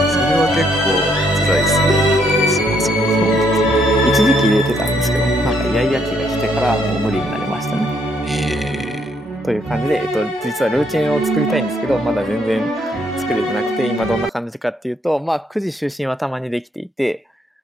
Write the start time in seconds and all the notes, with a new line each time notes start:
Already playing: F#1 F#2 D4 D5 F#6
0.14 C#5 F#5
0.48 G1 G2 B4 E5 G6
1.19 B6
1.53 E4 B4 D5
1.88 G4 E5
2.24 F#4 B4 D7
2.59 A1 A2 E4 A4 C#5 C#7
3.31 B6
3.65 C#2 C#3 A6
4.75 B1 B2 D4 F#4 D5 B6
5.52 E6
5.92 A1 A2 C#4 A4 E5 F#6
6.33 E6
7.14 D2 D3 D4 F#4 F#5 D6
8.40 C#3
8.82 D3
9.24 F#3
9.64 D2 F#4 F#5
10.38 A4 D5 A5
10.75 A1 A3 F#4 F#5
11.48 E4 D5 E5
11.86 B1 B3 D4 D5
12.21 C#4 C#5
12.58 D4 D5
12.76 E4 E5
12.94 F#1 C#4 F#4 F#5
13.31 B3
13.66 A3 D5
14.00 G1 G3 G4 G5